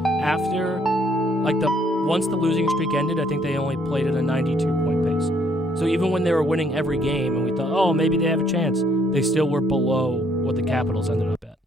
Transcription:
0.05 C3 G3 E4 A4 G5
0.86 A5
1.67 B5
2.68 C6
3.29 G2 E3 B3 A4
6.54 C3 G3 E4 A4
9.78 G2 E3 B3

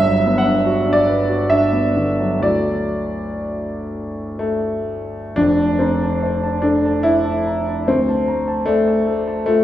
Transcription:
Already playing: G1 G2 E5
0.06 F#3
0.26 B3
0.38 F#5
0.45 D4
0.66 F#4
0.87 D4
0.93 D5
1.07 B4
1.29 F#4
1.50 D4 E5
1.73 B3
1.97 D3
2.20 F#3
2.39 D2 F#3 A3 E4 D5
2.43 F#4
4.39 A3
5.36 F1 F2 D4
5.59 A5
5.79 C4 A#5
6.02 A5
6.23 C5
6.43 A5
6.62 D4 A4
6.85 A5
7.03 E4
7.25 A5
7.47 A#5
7.68 A5
7.88 D2 C4
8.09 A5
8.28 A#5
8.48 A5
8.66 A3 D5
8.88 A5
9.07 A4
9.28 A5
9.46 A3 F4

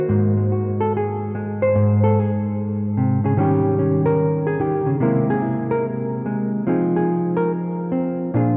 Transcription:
Already playing: F#4
0.09 G#2 G#3
0.37 G#3
0.52 F#4
0.81 A4
0.97 G#4
1.35 G#3
1.62 C5
1.75 G#2
2.04 A4
2.19 G#4
2.97 C3
3.24 C#3 G#4
3.37 D#3 G3 C#4 G4
3.79 C#4
4.06 A#4
4.47 G#4
4.60 D#3 G4
4.86 C#3
5.00 C3 G#3 A#3 E4 A#4
5.30 G#4
5.42 E4
5.71 A#4
6.26 G#3
6.67 F3 C4 D#4 G#4
6.96 G#4
7.37 A#4
7.92 C4
8.34 A#2 F3 D4 F4 G#4

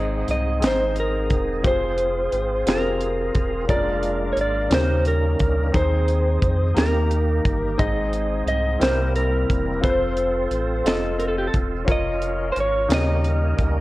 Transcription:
Already playing: G#1 G#2 C4 D#4 G#4 C5 D#5
0.28 C2 D#5, closed hi-hat
0.60 G#1 C4 D#4 G#4 D#5, snare, closed hi-hat
0.67 C5
0.96 closed hi-hat
1.00 A#4
1.30 E1, kick, closed hi-hat
1.63 F1 C4 F4 G4 C5, kick, closed hi-hat
1.68 G#4 C5
1.98 closed hi-hat
2.32 G#1, closed hi-hat
2.66 F1 C4 F4 G4 A#4 C5, snare, closed hi-hat
2.74 G#4
3.01 closed hi-hat
3.35 E1, kick, closed hi-hat
3.68 F1 G#3 A#3 C#4 D4 F4 G#4 A#4 D5, kick, closed hi-hat
3.74 D4
4.03 closed hi-hat
4.33 G#1 C#5
4.37 closed hi-hat
4.41 D5
4.69 D#2 C#3 G3 C#4 D#4 F#4 A#4, snare, closed hi-hat
4.74 G4 C5
5.05 A#4, closed hi-hat
5.39 D2, kick, closed hi-hat
5.72 D#2 D#3 C4 D#4 G#4 A#4 C5, kick, closed hi-hat
5.82 C5
6.08 closed hi-hat
6.42 F2, kick, closed hi-hat
6.75 D#2 D#3 A#3 D#4 G4 A#4, snare, closed hi-hat
7.11 closed hi-hat
7.45 G1, kick, closed hi-hat
7.78 G#1 G#2 C4 D#4 G#4 C5 D#5, kick, closed hi-hat
8.13 closed hi-hat
8.46 C2 D#5, closed hi-hat
8.79 C2 C3 G3 A#3 C4 E4 G4 A#4 C5, closed hi-hat
8.83 snare
9.16 A#4, closed hi-hat
9.50 E1, kick, closed hi-hat
9.81 F1 C4 F4 A4 B4 C5, kick, closed hi-hat
9.90 C5
10.17 closed hi-hat
10.51 A1, closed hi-hat
10.84 F1 C4 F4 A4 D#5, closed hi-hat
10.88 snare
11.19 A#4, closed hi-hat
11.28 A4
11.38 G4
11.47 A4
11.54 E1, kick, closed hi-hat
11.85 F1 C#4 F4 A#4 C#5, kick, closed hi-hat
11.92 D#5
12.22 closed hi-hat
12.52 C5, closed hi-hat
12.56 G#1 C#5
12.89 D#2 C#3 G3 A#3 C#4 D#4 F4 A#4 C#5, snare, closed hi-hat
12.94 G4 D#5
13.24 closed hi-hat
13.58 D2, kick, closed hi-hat

